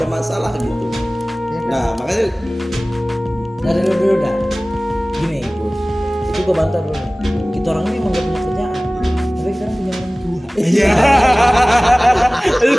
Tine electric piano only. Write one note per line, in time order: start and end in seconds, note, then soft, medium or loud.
0.00 0.14 C6 soft
0.59 1.81 A#3 soft
0.59 1.83 D#4 soft
0.67 1.85 G#4 soft
0.67 1.86 C5 soft
2.39 3.60 G3 soft
2.39 3.62 C4 soft
2.46 3.63 F4 soft
2.46 3.63 A#4 soft
3.62 7.18 G#3 soft
3.62 7.22 C4 soft
3.62 7.22 F4 soft
3.62 7.23 A#4 soft
6.03 6.49 C5 soft
6.34 6.90 D#5 soft
6.64 7.09 F5 soft
6.94 7.40 G5 soft
7.19 9.00 G#3 soft
7.19 9.01 C#4 soft
7.19 9.02 F#4 soft
7.25 9.03 A#4 soft
8.97 10.79 F#3 soft
8.97 10.80 B3 soft
9.04 10.82 E4 soft
9.04 10.84 G#4 medium
10.75 12.41 F3 soft
10.75 12.41 A#3 soft
10.83 12.41 D#4 soft
10.83 12.41 G#4 soft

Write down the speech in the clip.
ada masalah gitu Iya kan? nah makanya Dari dulu dulu dah. Gini Gus, itu gue bantah dulu nih. Kita orang ini emang gak punya kerjaan. Iya. Tapi kita orang punya orang tua. Iya. lu